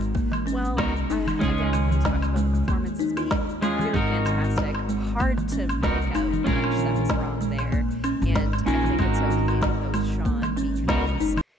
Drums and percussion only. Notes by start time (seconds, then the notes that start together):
0.00 darbuka ka, shaker
0.15 kick, shaker
0.32 darbuka tek, darbuka dum, low woodblock, shaker
0.46 darbuka ka, shaker
0.65 shaker
0.78 kick, snare, low woodblock, shaker
0.96 darbuka ka, shaker
1.10 shaker
1.27 darbuka dum, low woodblock, shaker
1.42 kick, shaker
1.73 low woodblock, shaker
1.90 darbuka ka, darbuka dum, shaker
2.04 kick, snare, darbuka tek, shaker
2.22 low woodblock, shaker
2.36 darbuka tek, shaker
2.54 darbuka ka, shaker
2.68 kick, low woodblock, shaker
2.86 shaker
3.00 shaker
3.17 low woodblock, shaker
3.31 kick, snare, shaker
3.49 shaker
3.63 low woodblock, shaker
3.79 darbuka ka, darbuka tek, darbuka dum, shaker
3.94 kick, shaker
4.26 low woodblock, shaker
4.43 darbuka ka, shaker
4.57 kick, snare, darbuka tek, shaker
4.75 low woodblock
4.89 shaker
5.07 darbuka ka, shaker
5.20 kick, low woodblock, shaker
5.38 darbuka tek, darbuka dum, shaker
5.52 darbuka ka, shaker
5.69 low woodblock, shaker
5.83 kick, snare, shaker
6.01 darbuka ka, shaker
6.15 low woodblock, shaker
6.33 darbuka dum, shaker
6.46 kick, shaker
6.64 low woodblock
6.79 shaker
6.96 darbuka ka, darbuka dum, shaker
7.09 kick, snare, darbuka tek, low woodblock, shaker
7.42 shaker
7.59 darbuka ka, low woodblock, shaker
7.72 kick, shaker
7.91 shaker
8.04 low woodblock, shaker
8.22 shaker
8.35 kick, snare, shaker
8.53 low woodblock, shaker
8.68 shaker
8.84 darbuka ka, darbuka tek, darbuka dum, shaker
8.99 kick, low woodblock, shaker
9.31 shaker
9.48 darbuka ka, low woodblock, shaker
9.61 kick, snare, darbuka tek, shaker
9.94 low woodblock, shaker
10.10 darbuka ka, shaker
10.25 kick, shaker
10.42 darbuka tek, darbuka dum, low woodblock, shaker
10.57 darbuka ka, shaker
10.76 shaker
10.89 kick, snare, low woodblock, shaker
11.05 darbuka ka, shaker
11.21 shaker
11.37 darbuka dum, low woodblock, shaker